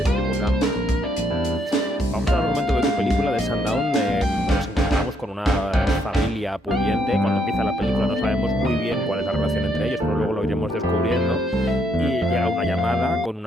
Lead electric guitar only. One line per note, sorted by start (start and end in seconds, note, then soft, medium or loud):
0.07 0.63 C5 medium
0.62 1.05 A#4 medium
1.04 1.96 D5 medium
2.28 2.82 F5 medium
2.84 3.40 F5 medium
3.39 3.64 D#5 medium
3.67 4.22 F5 medium
4.22 4.47 G5 medium
4.49 4.58 D5 medium
4.49 4.58 F5 medium
4.49 4.58 G5 medium
4.77 4.86 D5 medium
4.77 4.86 F5 medium
4.77 4.86 G5 medium
4.92 5.00 D5 medium
4.92 5.00 F5 medium
4.92 5.00 G5 medium
5.46 5.55 D5 medium
5.46 5.55 F5 medium
5.46 5.55 G5 medium
5.74 5.82 D5 medium
5.74 5.82 F5 medium
5.74 5.82 G5 medium
5.87 5.96 D5 medium
5.87 5.96 F5 medium
5.87 5.96 G5 medium
6.13 6.23 D5 medium
6.13 6.23 F5 medium
6.13 6.23 G5 medium
6.71 7.22 G5 medium
7.27 7.77 G5 medium
7.83 8.24 D5 medium
8.25 8.65 E5 medium
8.66 8.90 D#5 medium
8.93 9.98 D5 medium
11.12 11.68 C5 medium
11.67 12.22 E5 medium
12.22 12.63 F5 medium
12.63 12.77 E5 medium
12.79 13.26 F5 medium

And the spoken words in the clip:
estimulante. Vamos al argumento de tu película de Sundown. Eh, nos encontramos con una familia pudiente. Cuando empieza la película no sabemos muy bien cuál es la relación entre ellos, pero luego lo iremos descubriendo. Y llega una llamada con